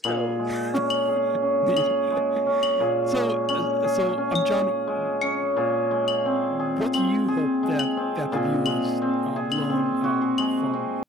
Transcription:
<<
  \new Staff \with { instrumentName = "Hammered dulcimer" } { \time 4/4 \key bes \minor \tempo 4 = 87 <bes, aes'>8 aes8 des'8 aes'8 des'8 aes'8 aes8 des'8 | <bes, aes'>8 aes8 des'8 aes'8 des'8 aes'8 aes8 des'8 | <bes, aes'>8 aes8 c'8 aes'8 c'8 aes'8 aes8 c'8 | <bes, aes'>8 aes8 c'8 aes'8 c'8 ges'16 aes'16 aes8 c'8 | }
  \new DrumStaff \with { instrumentName = "Drums" } \drummode { \time 4/4 cl4 r16 cl8. r8 cl8 r8. cl16 | r4 cl4 r16 cl8. r8 cl8 | r8. cl16 r4 cl4 r16 cl8. | r8 cl8 r8. cl16 r4 cl4 | }
>>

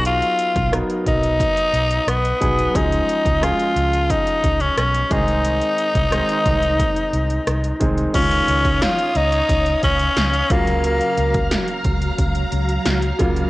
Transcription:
<<
  \new Staff \with { instrumentName = "String machine" } { \time 4/4 \key des \mixolydian \tempo 4 = 89 << { r1 | r1 | r1 | <des'' ees'''>2.~ <des'' ees'''>8 <ges bes''>8~ |
<ges bes''>1 | } \\ { r1 | r1 | r1 | f''1~ |
f''1 | } >> }
  \new Staff \with { instrumentName = "Tenor saxophone" } { \time 4/4 \key des \mixolydian f'4 r8 dis'4. b4 | ees'4 f'4 ees'8. des'16 des'8 ees'8~ | ees'2.~ ees'8 r8 | des'4 f'8 ees'4 des'4 bes8 |
bes4 r2. | }
  \new Staff \with { instrumentName = "Grand piano" } { \time 4/4 \key des \mixolydian <fis b dis' gis'>8 r8 <fis b dis' bes'>4. r4 <fis b dis' gis'>8 | <f aes des' aes'>4 <f aes des' aes'>4. r4 <ees aes c' aes'>8~ | <ees aes c' aes'>8 r8 <ees aes c' ees'>4. r4 <ees aes c' ees'>8 | <ees aes des' f'>4. r2 <des ges bes f'>8~ |
<des ges bes f'>4 r2 r8 <des ges bes f'>8 | }
  \new Staff \with { instrumentName = "Fingered electric bass" } { \clef bass \time 4/4 \key des \mixolydian b,,8 r16 b,,8 r16 b,,8. r16 b,,8 b,,8 b,,8 | des,8 r16 des,8 r16 des,8. r16 des,8 ces,8 c,8~ | c,8 r16 c,8 r16 c,8. r16 c,8 c,8 c,8 | des,8 des,8. r16 des,8 des,8 des,8 des,8 des,8~ |
des,8 des,8. r16 des,8 des,8 des,8 des,8 des,8 | }
  \new DrumStaff \with { instrumentName = "Drums" } \drummode { \time 4/4 hh16 hh16 hh16 <hh bd>16 <hh ss>16 hh16 <hh bd>16 hh16 <hh bd>16 hh16 hh16 hh16 <hh ss>16 hh16 <hh bd>16 hh16 | <hh bd>16 hh16 hh16 <hh bd>16 <hh ss>16 hh16 hh16 hh16 <hh bd>16 hh16 <hh bd>16 hh16 <hh ss>16 hh16 <hh bd>16 hh16 | hh16 hh16 hh16 <hh bd>16 <hh ss>16 hh16 <hh bd>16 hh16 <hh bd>16 hh16 hh16 hh16 <hh ss>16 hh16 <hh bd>16 hh16 | <cymc hh bd>16 hh16 hh16 <hh bd>16 <hh sn>16 hh16 hh16 hh16 <hh bd>16 hh16 <hh bd>16 hh16 <hh sn>16 hh16 <hh bd>16 hh16 |
hh16 hh16 hh16 <hh bd>16 <hh sn>16 hh16 <hh bd>16 hh16 <hh bd>16 hh16 hh16 hh16 <hh sn>16 hh16 <hh bd>16 hh16 | }
>>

